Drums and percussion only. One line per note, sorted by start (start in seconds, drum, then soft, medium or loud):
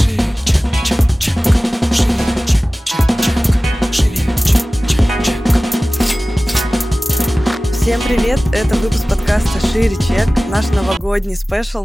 0.00 closed hi-hat medium
0.09 closed hi-hat soft
0.19 snare loud
0.19 closed hi-hat medium
0.27 snare soft
0.37 closed hi-hat medium
0.46 snare soft
0.54 kick loud
0.54 closed hi-hat loud
0.64 snare medium
0.73 kick medium
0.73 closed hi-hat medium
0.82 snare soft
0.91 snare loud
0.91 closed hi-hat medium
1.00 closed hi-hat soft
1.09 kick loud
1.09 closed hi-hat medium
1.27 closed hi-hat medium
1.36 snare medium
1.46 snare loud
1.46 closed hi-hat medium
1.54 snare loud
1.54 closed hi-hat medium
1.64 snare loud
1.64 closed hi-hat medium
1.73 snare loud
1.73 closed hi-hat medium
1.82 snare loud
1.82 closed hi-hat medium
1.91 snare loud
1.91 closed hi-hat medium
2.00 snare loud
2.00 closed hi-hat medium
2.09 snare loud
2.09 closed hi-hat medium
2.18 snare loud
2.18 closed hi-hat medium
2.27 snare loud
2.27 closed hi-hat medium
2.36 snare loud
2.36 closed hi-hat medium
2.55 kick loud
2.55 closed hi-hat medium
2.63 kick medium
2.73 closed hi-hat medium
3.09 snare loud
3.09 closed hi-hat medium
3.18 snare loud
3.18 closed hi-hat medium
3.23 snare loud
3.23 closed hi-hat medium
3.28 snare loud
3.28 closed hi-hat medium
3.36 snare loud
3.36 closed hi-hat medium
3.45 kick loud
3.45 closed hi-hat medium
3.55 snare medium
3.64 kick loud
3.64 closed hi-hat medium
3.73 snare soft
3.82 snare loud
3.82 closed hi-hat medium
3.92 closed hi-hat soft
4.00 kick medium
4.00 closed hi-hat medium
4.17 closed hi-hat medium
4.28 snare medium
4.37 closed hi-hat medium
4.46 kick loud
4.55 snare loud
4.55 closed hi-hat medium
4.73 closed hi-hat medium
4.83 snare soft
4.90 kick loud
4.90 open hi-hat medium
5.01 snare medium
5.09 closed hi-hat medium
5.19 snare medium
5.27 snare loud
5.27 closed hi-hat medium
5.45 snare loud
5.45 closed hi-hat medium
5.55 snare loud
5.55 closed hi-hat medium
5.63 snare loud
5.63 closed hi-hat medium
5.73 snare loud
5.73 closed hi-hat medium
5.82 closed hi-hat medium
5.92 closed hi-hat soft
6.00 snare loud
6.00 closed hi-hat medium
6.09 snare medium
6.19 closed hi-hat medium
6.28 snare soft
6.37 kick loud
6.37 closed hi-hat medium
6.47 snare medium
6.55 kick medium
6.55 closed hi-hat medium
6.64 snare soft
6.73 snare loud
6.73 closed hi-hat medium
6.83 closed hi-hat soft
6.91 kick loud
6.91 closed hi-hat medium
7.10 closed hi-hat medium
7.19 snare medium
7.28 closed hi-hat medium
7.37 kick loud
7.46 snare loud
7.46 closed hi-hat medium
7.64 closed hi-hat medium
7.73 snare soft
7.82 kick loud
7.82 open hi-hat medium
7.91 snare medium
8.00 closed hi-hat medium
8.09 snare soft
8.18 snare loud
8.18 closed hi-hat medium
8.36 kick medium
8.36 closed hi-hat medium
8.46 kick loud
8.55 closed hi-hat medium
8.64 kick medium
8.73 snare loud
8.73 closed hi-hat medium
8.82 closed hi-hat soft
8.92 kick medium
8.92 closed hi-hat medium
9.00 snare soft
9.09 kick medium
9.09 closed hi-hat medium
9.19 snare soft
9.27 kick loud
9.27 closed hi-hat medium
9.37 snare medium
9.45 kick loud
9.45 closed hi-hat medium
9.55 snare soft
9.64 snare loud
9.64 closed hi-hat medium
9.73 closed hi-hat soft
9.82 kick medium
9.82 closed hi-hat medium
10.00 closed hi-hat medium
10.09 snare medium
10.18 closed hi-hat medium
10.28 kick loud
10.36 snare loud
10.36 closed hi-hat medium
10.55 closed hi-hat medium
10.63 snare soft
10.73 kick loud
10.73 open hi-hat medium
10.82 snare medium
10.91 closed hi-hat medium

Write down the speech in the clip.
Шире, Всем привет! Это выпуск подкаста «Шире чек». Наш новогодний спешл.